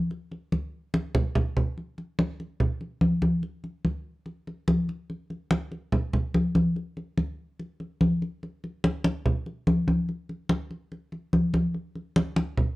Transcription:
0.11 high conga
0.31 high conga
0.52 high conga
0.94 high conga
1.14 low conga
1.35 low conga
1.56 low conga
1.77 high conga
1.98 high conga
2.19 high conga
2.40 high conga
2.60 high conga, low conga
2.81 high conga
3.01 high conga
3.22 high conga
3.43 high conga
3.64 high conga
3.85 high conga
4.26 high conga
4.47 high conga
4.68 high conga
4.89 high conga
5.10 high conga
5.30 high conga
5.51 high conga
5.71 high conga
5.92 high conga, low conga
6.13 high conga, low conga
6.34 high conga
6.55 high conga
6.76 high conga
6.97 high conga
7.17 high conga
7.60 high conga
7.80 high conga
8.01 high conga
8.22 high conga
8.43 high conga
8.64 high conga
8.84 high conga
9.04 high conga
9.26 high conga, low conga
9.46 high conga
9.67 high conga
9.88 high conga
10.09 high conga
10.29 high conga
10.49 high conga
10.71 high conga
10.92 high conga
11.12 high conga
11.33 high conga
11.53 high conga
11.74 high conga
11.95 high conga
12.16 high conga
12.36 high conga
12.57 high conga, low conga

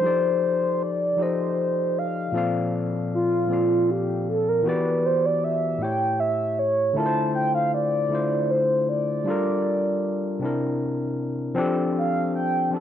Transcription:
Already playing: C5
0.01 F3 D#4 G4
0.05 A4 D5
0.83 D5
1.16 F3 D#4 G4
1.21 A4 C5 D#5
1.99 F5
2.32 A#2 F3 C4 A4
2.37 D5 F5
3.14 F4
3.47 A#2 F3 C4 A4
3.52 D5 F5
3.91 G4
4.29 A4
4.49 A#4
4.63 E3 B3 F#4
4.67 G4 B4 D5
5.06 C5
5.25 D5
5.44 E5
5.78 A2 A3 E4
5.82 G4 C#5 G5
6.20 E5
6.59 C#5
6.93 D3 A3 E4 A5
6.98 F4 A#4
7.06 C5
7.35 G5
7.55 F5
7.74 D5
8.09 D3 A3 E4
8.13 F4 C5
8.50 C5
8.89 D5
9.24 G3 D4 F4
9.29 A4 A#4
10.39 C3 C4 D4
10.44 E4 A#4
11.55 F3 C4 D4
11.59 G4 A4
11.98 F5
12.35 G5
12.70 F3 C4 D4 A5
12.75 G4 A4

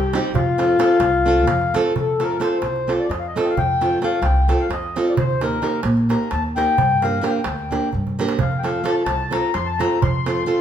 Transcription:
Already playing: C2 G4 G5
0.01 darbuka tek
0.13 G3 C4 D#4 G4 G5, darbuka tek
0.19 G4
0.25 G5, darbuka tek
0.31 F2 G4 F5
0.35 F4, darbuka dum
0.58 A3 C4 F4 A4, darbuka tek
0.69 darbuka tek
0.79 A3 C4 F4 A4, darbuka tek
1.00 C2, darbuka tek
1.14 darbuka tek
1.26 A3 C4 F4 A4
1.39 darbuka tek
1.47 F2, darbuka tek, darbuka dum
1.74 A3 C4 F4 A4, darbuka tek
1.85 darbuka tek
1.96 F2 A4, darbuka dum
2.20 A3 C4 F4 A4 A#4, darbuka tek
2.40 A3 C4 F4 A4 C5, darbuka tek
2.62 C2, darbuka tek
2.76 darbuka tek
2.87 A3 C4 F4 A4, darbuka tek
2.99 D5
3.09 F2 D#5, darbuka tek
3.19 F5
3.24 D#5, darbuka tek
3.36 A3 C4 F4 A4, darbuka tek
3.45 G5, darbuka tek
3.49 F5
3.57 F2 G5, darbuka dum
3.81 A3 C4 F4 A4, darbuka tek
4.02 A3 C4 F4 A4 F5, darbuka tek
4.22 C2 G5, darbuka tek
4.36 darbuka tek
4.48 A3 C4 F4 A4, darbuka tek
4.60 F5
4.69 F2 D#5, darbuka tek
4.84 darbuka tek
4.96 A3 C4 F4 A4, darbuka tek
5.08 D5, darbuka tek
5.17 D#2 C5, darbuka dum
5.30 darbuka tek
5.41 A#3 D#4 G4 A#4, darbuka tek
5.62 A#3 D#4 G4 A#4, darbuka tek
5.83 A#1, darbuka tek
5.97 darbuka tek
6.09 A#3 D#4 G4 A#4 A#5, darbuka tek
6.31 D#2 A5, darbuka tek
6.44 darbuka tek
6.56 A#3 D#4 G4 A#4 G5, darbuka tek
6.68 darbuka tek
6.78 G2, darbuka dum
6.91 darbuka tek
7.02 A#3 D4 G4 A#4 F5, darbuka tek
7.13 darbuka tek
7.21 A#3 D4 G4 A#4, darbuka tek
7.26 G5
7.30 F5
7.36 G5
7.44 D2, darbuka tek
7.59 darbuka tek
7.71 A#3 D4 G4 A#4, darbuka tek
7.93 G2, darbuka dum
8.07 darbuka dum
8.19 A#3 D4 G4 A#4, darbuka tek
8.29 darbuka tek
8.39 F2 F5, darbuka dum
8.51 darbuka tek
8.58 G5
8.63 A3 C4 F4 A4 F5, darbuka tek
8.84 A3 C4 F4 A4 A5, darbuka tek
9.04 C2 A5, darbuka tek
9.20 darbuka tek
9.31 A3 C4 F4 A4 A#5, darbuka tek
9.54 F2 C6, darbuka tek
9.66 A5, darbuka tek
9.79 A3 C4 F4 A4 A#5, darbuka tek
9.92 darbuka tek
10.02 F2 C6, darbuka dum
10.15 darbuka tek
10.26 A3 C4 F4 A4, darbuka tek
10.46 A3 C4 F4 A4

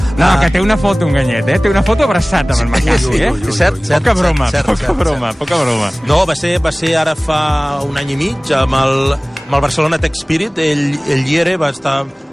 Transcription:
0.00 A1 A3, cabasa
0.17 cabasa
0.30 mid tom, darbuka ka, cabasa
0.48 finger snap, darbuka tek, cabasa
0.62 E1 C4 C5, cabasa
0.79 E3, mid tom, cabasa
0.93 A2, darbuka tek, cabasa
1.10 C4, kick, cabasa
1.24 D5, mid tom, cabasa
1.41 darbuka tek, cabasa
1.55 E4, kick, darbuka dum, cabasa
1.72 A1, mid tom, darbuka ka, cabasa
1.86 C2 G#4 E5, finger snap, darbuka dum, cabasa
2.04 E3, cabasa
2.17 E1, kick, mid tom, cabasa
2.35 E1 C4, darbuka tek, cabasa
2.49 A1, kick, cabasa
2.66 mid tom, cabasa
2.79 darbuka ka, cabasa
2.98 finger snap, cabasa
3.11 E1, mid tom, cabasa
3.30 cabasa
3.42 A2, darbuka ka, darbuka tek, cabasa
3.60 kick, mid tom, cabasa
3.75 cabasa
3.91 darbuka ka, cabasa
4.05 kick, mid tom, cabasa
4.22 A1, darbuka ka, cabasa
4.36 C2, finger snap, cabasa
4.53 kick, mid tom, cabasa
4.67 E1, darbuka tek, darbuka dum, cabasa
4.85 E1, darbuka ka, cabasa
4.99 kick, mid tom, cabasa
5.17 cabasa
5.31 cabasa
5.48 finger snap, mid tom, cabasa
5.62 cabasa
5.79 cabasa
5.93 mid tom, cabasa
6.10 kick, cabasa
6.24 cabasa
6.41 mid tom, cabasa
6.55 kick, cabasa
6.73 cabasa
6.86 finger snap, mid tom, cabasa
7.04 cabasa
7.18 kick, cabasa
7.35 mid tom, cabasa
7.49 kick, cabasa
7.67 cabasa
7.80 mid tom, cabasa
7.98 finger snap, cabasa
8.13 cabasa
8.29 mid tom, cabasa
8.44 cabasa
8.60 kick, cabasa
8.74 mid tom, cabasa
8.92 cabasa
9.05 kick, cabasa
9.22 mid tom, cabasa
9.37 finger snap, cabasa
9.54 kick, cabasa
9.68 mid tom, cabasa
9.85 cabasa
9.99 kick

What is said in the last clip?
No, Ah, que té una foto, un ganyet, eh? Té una foto abraçat amb en McCarthy, eh? ui, ui, cert, ui. cert, Poca broma, cert, poca cert, broma, poca broma. No, va ser, va ser ara fa un any i mig amb el, amb el Barcelona Tech Spirit. Ell, ell hi era, va estar